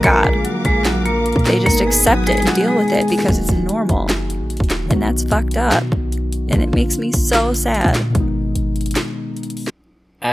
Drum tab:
HH |x-----------------------x-----------x-----------x-----------x-----------x---x---x---x-----------|x-----------------------x-----------x--x--x--x--x-----------------------x---x---x---o-----------|x-----------------------x-----------x-----------x-----------x-----------x---x---x---x-----------|x-----------------------x-----------x-----------x-----------------------x-----------x-----------|
CP |------------------------------------------------x-----------------------------------x-----------|------------------------------------------------x-----------------------------------------------|------------------------------------------------x-----------------------------------x-----------|------------------------------------------------x-----------------------------------------------|
SD |------------------------------------------------o-----------------------------------o-----------|------------------------------------------------o-----------------------------------------o-----|------------------------------------------------o-----------------------------------o-----------|------------------------------------------------o-----------------------------------------------|
BD |o-----------o-----------------------o-----------------------------------------o-----------------|o-----------------------------------------------------------------------------------------------|o-----------o-----------------------o-----------------------------------------o-----------------|o-----------------------------------------------------------o-----------------------------------|

HH |x-----------------------x-----------x-----------x-----------x-----------x---x---x---x-----------|x-----------------------x-----------x--x--x--x--x-----------------------x---x---x---o-----------|
CP |------------------------------------------------x-----------------------------------x-----------|------------------------------------------------x-----------------------------------------------|
SD |------------------------------------------------o-----------------------------------o-----------|------------------------------------------------o-----------------------------------------o-----|
BD |o-----------o-----------------------o-----------------------------------------o-----------------|o-----------------------------------------------------------------------------------------------|